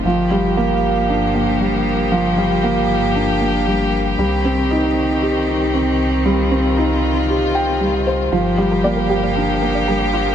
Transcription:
<<
  \new Staff \with { instrumentName = "Synth arpeggio sound" } { \time 4/4 \key g \minor \tempo 4 = 116 r1 | r1 | r1 | r1 |
f'16 r16 g'16 bes'16 d''16 bes'16 g'16 f'16 g'16 r16 bes'16 d''16 bes'16 g'16 f'16 g'16 | }
  \new Staff \with { instrumentName = "Felt piano" } { \time 4/4 \key g \minor f8 g8 bes8 r8 d'8 bes8 g8 r8 | f8 g8 bes8 r8 d'8 bes8 g8 r8 | g8 c'8 ees'8 r8 g'8 ees'8 c'8 r8 | g8 c'8 ees'8 r8 g'8 g''8 g8 c''8 |
f8 g8 bes8 r8 d'8 bes8 g8 r8 | }
  \new Staff \with { instrumentName = "String quartet" } { \time 4/4 \key g \minor << { g'1~ | g'1~ | g'1 | f'1 |
g'1 | } \\ { <f bes>1~ | <f bes>1 | <ees c'>1~ | <ees c'>1 |
<f bes>1 | } >> }
  \new Staff \with { instrumentName = "Detuned saw bass" } { \clef bass \time 4/4 \key g \minor g,,1~ | g,,1 | c,1~ | c,1 |
g,,1 | }
>>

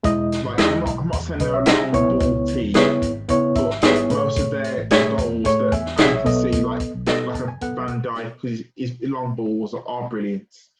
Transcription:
<<
  \new Staff \with { instrumentName = "Reed electric piano" } { \time 4/4 \key e \major \tempo 4 = 111 << { r2 r8 <b' dis''>16 <cis'' e''>16 fis''16 <e'' gis''>8 r16 | r2 r8 e''8 gis''4 | r2 r8 <e'' gis''>8 <dis'' fis''>16 <cis'' e''>8 r16 | r4. a''16 gis''16 fis''8 fis''8 dis''4 | } \\ { <gis e' dis''>8 r8 <gis e' dis''>8 r2 <b e' cis''>8~ | <b e' cis''>8 r8 <b e' cis''>8 r8 <b e' cis''>8 r8 <b e' cis''>8 <a gis' b' cis''>8~ | <a gis' b' cis''>8 r8 <a gis' cis''>8 r8 <a gis' cis''>8 r4 <b a' dis''>8~ | <b a' dis''>8 r8 <b a' dis''>8 r8 <b a'>8 r8 <b a'>8 r8 | } >> }
  \new Staff \with { instrumentName = "Clean electric guitar" } { \time 4/4 \key e \major r4 <e' gis' dis''>8 r4. <e' gis' dis''>8 r8 | r4 <gis' b' e''>8 r4. <gis' b' e''>8 r8 | r4 <gis' cis'' e''>8 r4. <gis' cis'' e''>8 r8 | r4 <fis' a' dis''>8 r4. <fis' a' dis''>8 r8 | }
  \new Staff \with { instrumentName = "Fingered electric bass" } { \clef bass \time 4/4 \key e \major e,,8. gis,,16 e,8 b,,8 e,8 b,,8. r16 cis,16 b,,16 | cis,8. e,16 cis8 gis,,8 cis8 gis,,8 gis,,8 a,8~ | a,8. a,,16 a,8 e,8 a,8 e,8 ais,,8 b,,8~ | b,,8. b,,16 b,8 fis,,8 fis,,16 b,,16 r16 gis,,16 a,,8 ais,,16 r16 | }
  \new DrumStaff \with { instrumentName = "Drums" } \drummode { \time 4/4 <hh bd>8 <hh sn>8 <hh sn>8 <hh bd>8 <hh bd>8 <hh bd>8 <hh sn>8 <hh bd>8 | <hh bd>8 hh8 <hh sn>8 <hh bd>8 <hh bd>8 <hh bd>16 sn16 <hh sn>16 hh16 hh8 | <hh bd>8 hh8 <hh sn>8 <hh bd>8 <hh bd>8 <hh bd>16 sn16 <hh sn>8 <hh bd>8 | <hh bd>8 <hh bd>8 <hh sn>8 <hh bd>8 <hh bd>8 <hh bd>8 <hh sn>16 hh16 hh8 | }
>>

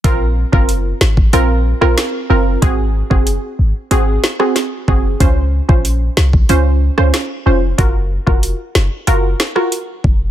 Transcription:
<<
  \new Staff \with { instrumentName = "Synth pluck" } { \time 4/4 \key bes \minor \tempo 4 = 93 <c' f' bes'>16 r8 <c' f' bes'>16 r4 <c' f' bes'>16 r8 <c' f' bes'>8. <c' f' bes'>8 | <c' ges' aes'>16 r8 <c' ges' aes'>16 r4 <c' ges' aes'>16 r8 <c' ges' aes'>16 r8 <c' ges' aes'>16 r16 | <des' f' c''>16 r8 <des' f' c''>16 r4 <des' f' c''>16 r8 <des' f' c''>16 r8 <des' f' c''>16 r16 | <f' ges' bes'>16 r8 <f' ges' bes'>16 r4 <f' ges' bes'>16 r8 <f' ges' bes'>16 r4 | }
  \new Staff \with { instrumentName = "808-style bass" } { \clef bass \time 4/4 \key bes \minor bes,,8. ges,,8. aes,,8 bes,,8. bes,,16 r8 ges,,8 | aes,,8. ges,,8 r16 aes,,16 r16 aes,,8 r4 ges,,8 | des,8. bes,,8. c,8 des,8. des,16 r8 f,,8 | ges,,8. f,,8 r16 ges,,16 r16 ges,,8 r4 f,,8 | }
  \new DrumStaff \with { instrumentName = "Drums" } \drummode { \time 4/4 <hh bd>8. bd16 hh8 sn16 bd16 hh8. ss16 <hh sn>4 | <hh bd>8. bd16 hh4 hh8 sn16 ss16 <hh sn>8 bd8 | <hh bd>8. bd16 hh8 sn16 bd16 hh8. ss16 <hh sn>4 | <hh bd>8. bd16 hh8 sn8 hh8 sn16 ss16 hh8 bd8 | }
>>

